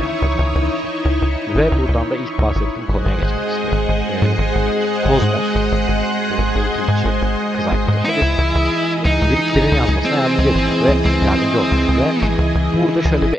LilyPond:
<<
  \new Staff \with { instrumentName = "String machine" } { \time 4/4 \key cis \minor \tempo 4 = 90 <dis' e' cis''>1 | <gis gis' bis' dis'' fis''>1~ | <gis gis' bis' dis'' fis''>1 | <e gis' dis''>1~ |
<e gis' dis''>1 | }
  \new Staff \with { instrumentName = "Lead electric guitar" } { \time 4/4 \key cis \minor r1 | r1 | r1 | e'4. dis'4. bis4~ |
bis8 bis2 r4. | }
  \new Staff \with { instrumentName = "Analog synth bass" } { \clef bass \time 4/4 \key cis \minor r16 cis,16 cis,16 cis,16 r8 cis,16 cis,16 r16 gis,,16 cis,16 cis,16 r8 cis,16 gis,,16 | r16 gis,,16 gis,,16 gis,,16 r8 gis,,16 gis,,16 r16 gis,16 gis,,16 gis,,16 r8 gis,,16 gis,16 | r16 gis,,16 gis,,16 gis,,16 r8 gis,,16 gis,,16 r16 gis,16 gis,,16 gis,,16 r8 gis,,16 gis,16 | r16 cis,16 cis,16 cis,16 r8 cis,16 cis,16 r16 gis,,16 cis,16 cis,16 r8 cis,16 gis,,16 |
r16 cis,16 cis,16 cis,16 r8 cis,16 cis,16 r16 gis,,16 cis,16 cis,16 r8 cis,16 gis,,16 | }
>>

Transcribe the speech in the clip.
yani çok normal bir şey. Ve buradan da ilk bahsettiğim konuya geçmek istiyorum. Ee, bu Twitch'çi kız arkadaşa bir liriklerini yazmasına yardımcı etmiş ve yardımcı olmuş ve burada şöyle bir